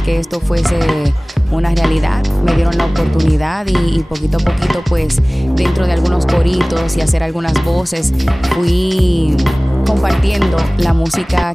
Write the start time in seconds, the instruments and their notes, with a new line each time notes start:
Already playing: detuned saw bass G1
0.33 shaker
0.41 detuned saw bass G1
0.57 shaker
0.65 kick, cross-stick
0.81 cross-stick, shaker
0.89 cross-stick
1.05 kick, shaker
1.29 shaker
1.37 detuned saw bass G1, kick
1.76 shaker
1.84 cross-stick
2.24 shaker
2.48 cross-stick, shaker
2.56 kick
2.72 shaker
2.80 cross-stick
2.96 cross-stick, shaker
3.03 detuned saw bass D2
3.20 shaker
3.28 kick
3.67 detuned saw bass G1, shaker
3.75 cross-stick
4.15 shaker
4.22 detuned saw bass G1
4.38 shaker
4.46 kick, cross-stick
4.62 cross-stick, shaker
4.70 cross-stick
4.86 kick, shaker
4.94 detuned saw bass D1
5.09 shaker
5.18 detuned saw bass C2, kick
5.57 shaker
5.65 cross-stick
6.05 shaker
6.29 cross-stick, shaker
6.37 kick
6.53 shaker
6.61 cross-stick
6.76 cross-stick, shaker
6.84 detuned saw bass G1
7.00 shaker
7.08 kick
7.47 detuned saw bass C2, shaker
7.56 cross-stick
7.96 shaker
8.03 detuned saw bass C2
8.20 shaker
8.27 kick, cross-stick
8.44 cross-stick, shaker
8.51 cross-stick
8.67 kick, shaker
8.91 shaker
8.99 detuned saw bass C2, kick
9.39 shaker
9.46 cross-stick
9.86 shaker
10.10 cross-stick, shaker
10.18 kick
10.34 shaker
10.42 cross-stick
10.58 cross-stick, shaker
10.65 detuned saw bass G1
10.82 shaker
10.89 kick
11.05 shaker
11.14 cross-stick
11.29 detuned saw bass C2, shaker
11.38 cross-stick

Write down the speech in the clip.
que esto fuese una realidad. Me dieron la oportunidad y, y poquito a poquito pues dentro de algunos coritos y hacer algunas voces fui compartiendo la música